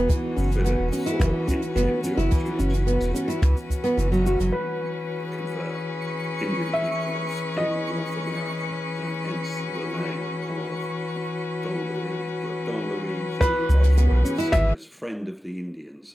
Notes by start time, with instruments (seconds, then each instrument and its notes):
Already playing: string quartet E3 D#4 F#4 G#4
0.09 nylon-string guitar E3, kick, closed hi-hat, shaker
0.35 sub bass F#1, string quartet C#4, nylon-string guitar C#4, shaker
0.52 closed hi-hat, shaker
0.65 nylon-string guitar B3, closed hi-hat, shaker
0.79 sub bass E1
0.92 nylon-string guitar C#4, closed hi-hat, shaker
0.96 string quartet B4
1.06 nylon-string guitar E4, closed hi-hat, shaker
1.19 sub bass F#1, nylon-string guitar E3, finger snap, kick, closed hi-hat, shaker
1.47 nylon-string guitar C#4, kick, closed hi-hat, shaker
1.62 closed hi-hat, shaker
1.76 sub bass F#1, nylon-string guitar B3, closed hi-hat, shaker
2.03 nylon-string guitar C#4, shaker
2.17 sub bass F#1, nylon-string guitar E4, closed hi-hat, shaker
2.31 nylon-string guitar E3, kick, closed hi-hat, shaker
2.46 shaker
2.59 sub bass F#1, nylon-string guitar C#4, closed hi-hat, shaker
2.73 closed hi-hat, shaker
2.87 nylon-string guitar B3, closed hi-hat
3.01 sub bass E1, shaker
3.14 nylon-string guitar C#4, closed hi-hat, shaker
3.28 nylon-string guitar E4, closed hi-hat, shaker
3.42 sub bass C#2, nylon-string guitar E3, finger snap, kick, closed hi-hat, shaker
3.57 shaker
3.70 kick, closed hi-hat, shaker
3.84 nylon-string guitar B3, closed hi-hat, shaker
3.97 sub bass F#1, nylon-string guitar E3, closed hi-hat, shaker
4.12 nylon-string guitar F#3, shaker
4.26 nylon-string guitar F#4, shaker
4.40 sub bass F#1, nylon-string guitar F#3, closed hi-hat, shaker
4.52 felt piano B4, synth texture C#6
5.18 string quartet G#4
6.73 felt piano E5
7.57 felt piano D#5
9.56 string quartet F#4
13.41 nylon-string guitar E3, felt piano B4, kick, closed hi-hat, shaker
13.69 sub bass C#2, nylon-string guitar C#4, shaker
13.83 closed hi-hat, shaker
13.97 nylon-string guitar B3, string quartet G#4, closed hi-hat, shaker
14.11 sub bass B1
14.25 nylon-string guitar C#4, shaker
14.38 nylon-string guitar E4, closed hi-hat, shaker
14.52 sub bass G#1, nylon-string guitar E3, felt piano E5, finger snap, kick, closed hi-hat, shaker